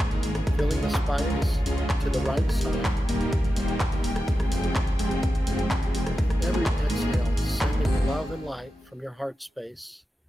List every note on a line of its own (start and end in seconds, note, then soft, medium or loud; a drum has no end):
0.00 0.45 D#3 medium
0.00 2.33 G#3 medium
0.00 0.45 A#3 medium
0.00 0.45 G#4 medium
0.11 0.31 G#3 medium
0.11 0.31 A#3 medium
0.11 0.31 D#4 medium
0.11 0.31 G#4 medium
0.11 0.31 A#4 loud
0.11 closed hi-hat soft
0.23 0.41 G#1 medium
0.23 open hi-hat medium
0.35 cross-stick medium
0.35 closed hi-hat soft
0.47 2.35 C#3 medium
0.47 2.35 F3 medium
0.47 0.80 G#3 medium
0.47 0.80 C#4 medium
0.47 2.35 F4 medium
0.47 0.80 F4 medium
0.47 0.80 G#4 medium
0.47 0.80 C#5 medium
0.47 kick loud
0.47 closed hi-hat medium
0.59 cross-stick medium
0.59 closed hi-hat soft
0.71 0.89 C#2 loud
0.71 open hi-hat loud
0.83 0.95 G#3 medium
0.83 0.95 C#4 medium
0.83 0.95 F4 medium
0.83 0.95 G#4 medium
0.83 0.95 D#5 loud
0.83 closed hi-hat soft
0.94 kick loud
0.94 clap loud
0.94 closed hi-hat medium
1.06 closed hi-hat soft
1.18 1.36 C#2 medium
1.18 1.39 G#3 medium
1.18 1.39 C#4 medium
1.18 1.39 F4 medium
1.18 1.39 G#4 medium
1.18 1.39 A#4 medium
1.18 open hi-hat medium
1.30 closed hi-hat soft
1.42 1.54 G#3 medium
1.42 1.54 C#4 medium
1.42 1.54 F4 medium
1.42 1.54 G#4 medium
1.42 1.54 C#5 loud
1.42 kick loud
1.42 closed hi-hat medium
1.54 closed hi-hat soft
1.66 1.84 C#2 medium
1.66 1.85 G#3 medium
1.66 1.85 C#4 medium
1.66 1.85 F4 medium
1.66 1.85 G#4 medium
1.66 1.85 D#5 loud
1.66 open hi-hat loud
1.78 closed hi-hat soft
1.90 kick loud
1.90 clap loud
1.90 closed hi-hat medium
2.02 2.21 G#3 medium
2.02 2.21 C#4 medium
2.02 2.21 F4 medium
2.02 2.21 G#4 medium
2.02 2.21 C#5 loud
2.02 closed hi-hat soft
2.14 2.31 C#2 medium
2.14 open hi-hat medium
2.26 cross-stick medium
2.26 closed hi-hat soft
2.37 4.26 D#3 medium
2.37 4.26 G3 medium
2.37 2.70 G3 medium
2.37 4.26 A#3 medium
2.37 2.70 A#3 medium
2.37 2.70 D#4 medium
2.37 2.70 G4 medium
2.37 2.70 A#4 medium
2.37 6.15 G5 medium
2.37 kick loud
2.37 closed hi-hat medium
2.49 cross-stick medium
2.49 closed hi-hat soft
2.61 2.79 D#1 loud
2.61 open hi-hat loud
2.73 2.85 G3 medium
2.73 2.85 A#3 medium
2.73 2.85 D#4 medium
2.73 2.85 G4 medium
2.73 2.85 C5 medium
2.73 closed hi-hat soft
2.85 kick loud
2.85 clap loud
2.85 closed hi-hat medium
2.97 closed hi-hat soft
3.09 3.27 D#1 medium
3.09 3.30 G3 medium
3.09 3.30 A#3 medium
3.09 3.30 D#4 medium
3.09 3.30 G4 medium
3.09 3.30 A#4 loud
3.09 open hi-hat medium
3.21 closed hi-hat soft
3.33 3.45 G3 medium
3.33 3.45 A#3 medium
3.33 3.45 D#4 medium
3.33 3.45 A#4 loud
3.33 kick loud
3.33 closed hi-hat medium
3.44 closed hi-hat soft
3.56 3.74 D#1 medium
3.56 3.76 G3 medium
3.56 3.76 A#3 medium
3.56 3.76 D#4 medium
3.56 3.76 G4 medium
3.56 3.76 C5 loud
3.56 open hi-hat medium
3.68 closed hi-hat soft
3.80 kick loud
3.80 clap loud
3.80 closed hi-hat medium
3.92 4.12 G3 loud
3.92 4.12 A#3 medium
3.92 4.11 D#4 medium
3.92 4.12 G4 medium
3.92 4.12 A#4 loud
3.92 closed hi-hat soft
4.04 4.22 D#1 medium
4.04 open hi-hat medium
4.16 cross-stick medium
4.16 closed hi-hat soft
4.28 6.16 F3 medium
4.28 7.81 G#3 medium
4.28 4.61 G#3 medium
4.28 6.16 C4 medium
4.28 4.61 C4 medium
4.28 4.61 F4 medium
4.28 4.61 G4 medium
4.28 4.61 G#4 medium
4.28 kick loud
4.28 closed hi-hat medium
4.40 cross-stick medium
4.40 closed hi-hat soft
4.52 4.70 F1 loud
4.52 open hi-hat loud
4.64 4.76 G#3 medium
4.64 4.76 C4 medium
4.64 4.76 F4 medium
4.64 4.76 G4 medium
4.64 4.76 G#4 medium
4.64 closed hi-hat soft
4.75 kick loud
4.75 clap loud
4.75 closed hi-hat medium
4.87 closed hi-hat soft
4.99 5.17 F1 medium
4.99 5.20 G#3 medium
4.99 5.20 C4 medium
4.99 5.20 F4 medium
4.99 5.20 G4 medium
4.99 5.20 G#4 medium
4.99 open hi-hat medium
5.11 closed hi-hat soft
5.23 5.35 F4 medium
5.23 5.35 G4 medium
5.23 5.35 G#4 loud
5.23 kick loud
5.23 closed hi-hat medium
5.35 closed hi-hat soft
5.47 5.65 F1 medium
5.47 5.66 G#3 loud
5.47 5.66 C4 medium
5.47 5.66 F4 medium
5.47 5.66 G4 medium
5.47 5.66 G#4 loud
5.47 open hi-hat loud
5.59 closed hi-hat soft
5.71 kick loud
5.71 clap loud
5.71 closed hi-hat medium
5.83 6.02 G#3 medium
5.83 6.02 C4 medium
5.83 6.02 F4 medium
5.83 6.02 G4 medium
5.83 6.02 G#4 loud
5.83 closed hi-hat soft
5.95 6.12 F1 medium
5.95 open hi-hat medium
6.07 cross-stick medium
6.07 closed hi-hat soft
6.18 7.83 D#3 medium
6.18 6.51 G#3 medium
6.18 7.83 A#3 medium
6.18 6.51 A#3 medium
6.18 6.51 D#4 medium
6.18 7.83 G#4 medium
6.18 6.51 G#4 medium
6.18 6.51 A#4 medium
6.18 kick loud
6.18 closed hi-hat medium
6.30 cross-stick medium
6.30 closed hi-hat soft
6.42 6.60 G#1 loud
6.42 open hi-hat loud
6.54 6.66 G#3 medium
6.54 6.66 A#3 medium
6.54 6.66 D#4 medium
6.54 6.66 G#4 medium
6.54 6.66 C5 loud
6.54 cross-stick medium
6.54 clap soft
6.54 closed hi-hat soft
6.66 kick loud
6.66 clap loud
6.66 closed hi-hat medium
6.78 closed hi-hat soft
6.90 7.08 G#1 medium
6.90 7.11 G#3 medium
6.90 7.11 A#3 medium
6.90 7.11 D#4 medium
6.90 7.11 G#4 medium
6.90 7.11 A#4 medium
6.90 open hi-hat medium
7.02 closed hi-hat soft
7.14 7.26 G#3 medium
7.14 7.26 A#3 medium
7.14 7.26 D#4 medium
7.14 7.26 G#4 medium
7.14 7.26 A#4 loud
7.14 kick loud
7.14 closed hi-hat medium
7.25 closed hi-hat soft
7.37 7.55 G#1 medium
7.37 open hi-hat medium
7.49 closed hi-hat soft
7.61 7.81 G#3 loud
7.61 7.81 A#3 medium
7.61 7.81 D#4 medium
7.61 7.81 G#4 medium
7.61 7.81 C5 loud
7.61 kick loud
7.61 clap loud
7.61 closed hi-hat medium
7.73 closed hi-hat soft
7.85 8.07 F1 medium
7.85 8.07 F3 medium
7.85 8.07 G#3 medium
7.85 8.03 G#3 medium
7.85 8.07 C4 medium
7.85 8.03 C4 medium
7.85 8.03 F4 medium
7.85 8.07 G4 medium
7.85 8.03 G4 medium
7.85 8.03 G#4 loud
7.85 kick loud
7.85 crash medium